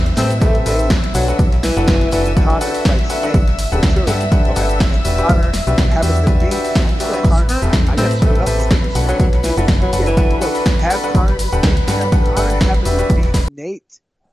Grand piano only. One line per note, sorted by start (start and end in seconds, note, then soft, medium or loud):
0.17 0.31 C4 medium
0.17 0.31 G4 medium
0.17 0.31 A4 medium
0.17 0.31 B4 medium
0.17 0.31 E5 medium
0.41 0.63 C4 medium
0.41 0.63 G4 medium
0.41 0.63 A4 medium
0.41 0.63 B4 medium
0.41 0.63 E5 loud
0.66 0.87 C4 loud
0.66 0.87 G4 medium
0.66 0.87 A4 medium
0.66 0.87 B4 medium
0.66 0.87 E5 loud
1.15 1.26 D4 medium
1.15 1.26 F#4 medium
1.15 1.26 A4 medium
1.15 1.26 B4 medium
1.15 1.26 F#5 medium
1.28 1.40 D4 medium
1.28 1.40 F#4 medium
1.28 1.40 A4 medium
1.28 1.40 B4 medium
1.28 1.40 F#5 loud
1.77 1.88 D4 medium
1.77 1.88 F#4 medium
1.77 1.88 A4 medium
1.77 1.88 B4 medium
1.77 1.88 F#5 medium
2.12 2.26 D4 medium
2.12 2.26 F#4 medium
2.12 2.26 A4 medium
2.12 2.26 B4 medium
2.12 2.26 F#5 medium
2.37 2.58 D4 loud
2.37 2.58 F#4 medium
2.37 2.58 A4 medium
2.37 2.58 B4 medium
2.37 2.58 F#5 loud
2.61 2.82 D4 loud
2.61 2.82 F#4 medium
2.61 2.82 A4 medium
2.61 2.82 B4 medium
2.61 2.82 F#5 loud
3.10 3.21 D4 medium
3.10 3.21 F#4 medium
3.10 3.21 A4 medium
3.10 3.21 B4 medium
3.10 3.21 F#5 medium
3.23 3.33 D4 loud
3.23 3.33 F#4 medium
3.23 3.33 A4 medium
3.23 3.33 B4 medium
3.23 3.33 F#5 loud
3.72 3.83 D4 medium
3.72 3.83 G4 medium
3.72 3.83 A4 medium
3.72 3.83 B4 medium
3.72 3.83 F#5 medium
4.07 4.21 D4 medium
4.07 4.21 G4 medium
4.07 4.21 A4 medium
4.07 4.21 B4 medium
4.07 4.21 F#5 loud
4.32 4.54 D4 loud
4.32 4.54 G4 medium
4.32 4.54 A4 medium
4.32 4.54 B4 medium
4.32 4.54 F#5 loud
4.56 4.77 D4 loud
4.56 4.77 G4 medium
4.56 4.77 A4 medium
4.56 4.77 B4 medium
4.56 4.77 F#5 loud
5.05 5.16 D4 medium
5.05 5.16 F#4 medium
5.05 5.16 G4 medium
5.05 5.16 B4 medium
5.05 5.16 E5 medium
5.18 5.30 D4 medium
5.18 5.30 F#4 medium
5.18 5.30 G4 medium
5.18 5.30 B4 medium
5.18 5.30 E5 loud
5.67 5.79 D4 medium
5.67 5.79 F#4 medium
5.67 5.79 G4 medium
5.67 5.79 B4 medium
5.67 5.79 E5 medium
6.02 6.16 D4 medium
6.02 6.16 F#4 medium
6.02 6.16 G4 medium
6.02 6.16 B4 medium
6.02 6.16 E5 medium
6.27 6.49 D4 medium
6.27 6.49 F#4 medium
6.27 6.49 G4 medium
6.27 6.49 B4 medium
6.27 6.49 E5 loud
6.51 6.72 D4 loud
6.51 6.72 F#4 medium
6.51 6.72 G4 medium
6.51 6.72 B4 medium
6.51 6.72 E5 loud
7.00 7.11 D4 medium
7.00 7.11 F#4 medium
7.00 7.11 G4 medium
7.00 7.11 B4 medium
7.00 7.11 E5 medium
7.13 7.23 D4 medium
7.13 7.23 F#4 medium
7.13 7.23 G4 medium
7.13 7.23 B4 medium
7.13 7.23 E5 loud
7.62 7.74 C4 medium
7.62 7.74 G4 medium
7.62 7.74 A4 medium
7.62 7.74 B4 medium
7.62 7.74 E5 medium
7.98 8.11 C4 medium
7.98 8.11 G4 medium
7.98 8.11 A4 medium
7.98 8.11 B4 medium
7.98 8.11 E5 medium
8.22 8.44 C4 loud
8.22 8.44 G4 medium
8.22 8.44 A4 medium
8.22 8.44 B4 medium
8.22 8.44 E5 loud
8.46 8.67 C4 loud
8.46 8.67 G4 medium
8.46 8.67 A4 medium
8.46 8.67 B4 medium
8.46 8.67 E5 loud
8.95 9.07 D4 medium
8.95 9.07 F#4 medium
8.95 9.07 A4 medium
8.95 9.07 B4 medium
8.95 9.07 F#5 medium
9.09 9.20 D4 medium
9.09 9.20 F#4 medium
9.09 9.20 A4 medium
9.09 9.20 B4 medium
9.09 9.20 F#5 loud
9.57 9.69 D4 medium
9.57 9.69 F#4 medium
9.57 9.69 A4 medium
9.57 9.69 B4 medium
9.57 9.69 F#5 medium
9.93 10.07 D4 medium
9.93 10.07 F#4 medium
9.93 10.07 A4 medium
9.93 10.07 B4 medium
9.93 10.07 F#5 medium
10.17 10.39 D4 medium
10.17 10.39 F#4 medium
10.17 10.39 A4 medium
10.17 10.39 B4 medium
10.17 10.39 F#5 loud
10.42 10.62 D4 loud
10.42 10.62 F#4 medium
10.42 10.62 A4 medium
10.42 10.62 B4 medium
10.42 10.62 F#5 loud
10.90 11.02 D4 medium
10.90 11.02 F#4 medium
10.90 11.02 A4 medium
10.90 11.02 B4 medium
10.90 11.02 F#5 medium
11.04 11.13 D4 medium
11.04 11.13 F#4 medium
11.04 11.13 A4 medium
11.04 11.13 B4 medium
11.04 11.13 F#5 loud
11.53 11.64 D4 medium
11.53 11.64 G4 medium
11.53 11.64 A4 medium
11.53 11.64 B4 medium
11.53 11.64 F#5 medium
11.88 12.02 D4 medium
11.88 12.02 G4 medium
11.88 12.02 A4 medium
11.88 12.02 B4 medium
11.88 12.02 F#5 loud
12.12 12.34 D4 loud
12.12 12.34 G4 medium
12.12 12.34 A4 medium
12.12 12.34 B4 loud
12.12 12.34 F#5 loud
12.37 12.57 D4 loud
12.37 12.57 G4 medium
12.37 12.57 A4 medium
12.37 12.57 B4 medium
12.37 12.57 F#5 loud
12.85 12.97 D4 medium
12.85 12.97 F#4 medium
12.85 12.97 G4 medium
12.85 12.97 B4 medium
12.85 12.97 E5 medium
12.99 13.10 D4 medium
12.99 13.10 F#4 medium
12.99 13.10 G4 medium
12.99 13.10 B4 medium
12.99 13.10 E5 loud